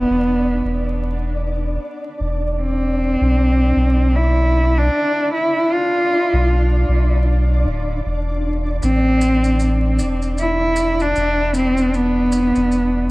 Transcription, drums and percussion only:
8.83 maracas medium
9.21 maracas medium
9.44 maracas soft
9.59 maracas soft
9.99 maracas medium
10.22 maracas soft
10.38 maracas medium
10.76 maracas medium
11.00 maracas soft
11.16 maracas soft
11.54 maracas medium
11.77 maracas soft
11.94 maracas soft
12.32 maracas medium
12.55 maracas soft
12.71 maracas soft

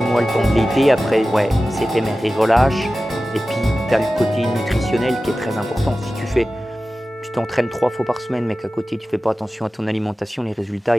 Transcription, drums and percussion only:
0.06 pandeiro soft
0.06 tamborim medium
0.06 shaker soft
0.16 pandeiro medium
0.29 pandeiro medium
0.29 tamborim medium
0.29 shaker medium
0.44 pandeiro medium
0.44 shaker medium
0.44 surdo medium
0.58 pandeiro soft
0.58 tamborim medium
0.58 shaker soft
0.70 pandeiro medium
0.70 tamborim medium
0.70 shaker medium
0.82 pandeiro medium
0.82 shaker medium
0.98 pandeiro medium
0.98 shaker medium
0.98 surdo medium
1.12 pandeiro soft
1.12 tamborim medium
1.12 shaker soft
1.24 pandeiro medium
1.36 pandeiro medium
1.36 shaker medium
1.51 pandeiro medium
1.51 tamborim medium
1.51 shaker medium
1.51 surdo loud
1.66 pandeiro soft
1.66 shaker soft
1.77 pandeiro medium
1.77 tamborim medium
1.77 shaker medium
1.89 pandeiro medium
1.89 tamborim medium
1.89 shaker medium
2.05 pandeiro medium
2.05 shaker medium
2.05 surdo medium
2.18 pandeiro soft
2.18 shaker soft
2.29 pandeiro medium
2.41 pandeiro medium
2.41 shaker medium
2.57 pandeiro medium
2.57 shaker medium
2.57 surdo medium
2.70 pandeiro soft
2.70 shaker soft
2.82 pandeiro medium
2.95 pandeiro medium
2.95 shaker medium
3.10 pandeiro medium
3.10 shaker medium
3.10 surdo soft
3.24 pandeiro soft
3.24 shaker soft
3.36 pandeiro medium
3.36 shaker medium
3.48 pandeiro medium
3.48 shaker medium
3.63 pandeiro medium
3.63 shaker medium
3.63 surdo medium
3.78 pandeiro soft
3.78 shaker soft
3.89 pandeiro medium
4.02 pandeiro medium
4.02 shaker medium
4.18 pandeiro medium
4.18 shaker medium
4.18 surdo medium
4.31 pandeiro soft
4.31 shaker soft
4.44 pandeiro soft
4.56 pandeiro medium
4.56 shaker medium
4.71 pandeiro medium
4.71 shaker medium
4.71 surdo medium
4.85 pandeiro soft
4.85 shaker soft
4.97 pandeiro soft
5.09 pandeiro medium
5.09 shaker medium
5.25 pandeiro medium
5.25 shaker medium
5.25 surdo soft
5.39 pandeiro soft
5.39 shaker soft
5.51 pandeiro medium
5.51 shaker medium
5.62 pandeiro medium
5.62 shaker medium
5.77 pandeiro medium
5.77 shaker medium
5.77 surdo medium
5.91 pandeiro soft
5.91 shaker soft
6.03 pandeiro soft
6.15 pandeiro medium
6.15 shaker medium
6.30 surdo medium

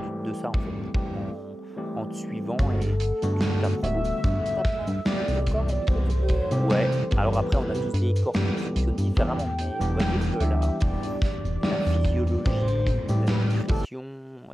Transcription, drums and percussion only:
0.54 kick loud
0.94 kick loud
2.59 kick loud
2.59 closed hi-hat medium
2.59 cabasa medium
2.82 closed hi-hat medium
2.82 cabasa soft
3.00 closed hi-hat loud
3.22 closed hi-hat medium
3.22 cabasa medium
3.41 snare loud
3.41 closed hi-hat medium
3.41 cabasa medium
3.64 closed hi-hat medium
3.64 cabasa medium
3.84 closed hi-hat medium
4.05 closed hi-hat medium
4.05 cabasa medium
4.24 kick loud
4.24 closed hi-hat medium
4.24 cabasa medium
4.46 closed hi-hat medium
4.46 cabasa soft
4.65 kick loud
4.65 snare soft
4.65 closed hi-hat loud
4.87 closed hi-hat medium
4.87 cabasa medium
5.06 snare loud
5.06 closed hi-hat medium
5.06 cabasa medium
5.28 closed hi-hat medium
5.28 cabasa soft
5.47 kick medium
5.47 closed hi-hat loud
5.69 closed hi-hat medium
5.69 cabasa medium
5.87 kick loud
5.87 closed hi-hat medium
5.87 cabasa medium
6.10 closed hi-hat medium
6.10 cabasa soft
6.29 kick medium
6.29 closed hi-hat loud
6.51 closed hi-hat medium
6.51 cabasa medium
6.70 snare loud
6.70 closed hi-hat medium
6.70 cabasa medium
6.92 closed hi-hat medium
6.92 cabasa medium
7.11 kick loud
7.11 closed hi-hat loud
7.33 closed hi-hat medium
7.33 cabasa medium
7.52 kick loud
7.52 closed hi-hat medium
7.52 cabasa medium
7.75 closed hi-hat medium
7.75 cabasa medium
7.94 closed hi-hat loud
8.16 closed hi-hat medium
8.16 cabasa medium
8.34 snare loud
8.34 closed hi-hat medium
8.34 cabasa medium
8.57 closed hi-hat medium
8.57 cabasa soft
8.76 closed hi-hat loud
8.98 closed hi-hat medium
8.98 cabasa medium
9.17 kick loud
9.17 closed hi-hat medium
9.17 cabasa medium
9.39 closed hi-hat medium
9.39 cabasa soft
9.59 closed hi-hat medium
9.81 closed hi-hat medium
9.81 cabasa medium
9.99 snare loud
9.99 closed hi-hat medium
9.99 cabasa medium
10.21 closed hi-hat medium
10.21 cabasa soft
10.40 closed hi-hat loud
10.62 closed hi-hat medium
10.62 cabasa medium
10.81 kick loud
10.81 closed hi-hat medium
10.81 cabasa medium
11.03 closed hi-hat medium
11.03 cabasa soft
11.22 kick loud
11.22 snare soft
11.22 closed hi-hat loud
11.45 closed hi-hat medium
11.45 cabasa medium
11.63 snare loud
11.63 closed hi-hat medium
11.63 cabasa medium
11.86 closed hi-hat medium
11.86 cabasa soft
12.04 kick medium
12.04 closed hi-hat loud
12.27 closed hi-hat medium
12.27 cabasa medium
12.46 kick loud
12.46 closed hi-hat medium
12.46 cabasa medium
12.68 closed hi-hat medium
12.68 cabasa soft
12.87 kick medium
12.87 closed hi-hat loud
13.09 closed hi-hat medium
13.09 cabasa medium
13.27 snare loud
13.27 closed hi-hat medium
13.27 cabasa medium
13.50 closed hi-hat medium
13.50 cabasa soft
13.68 kick loud
13.68 closed hi-hat medium

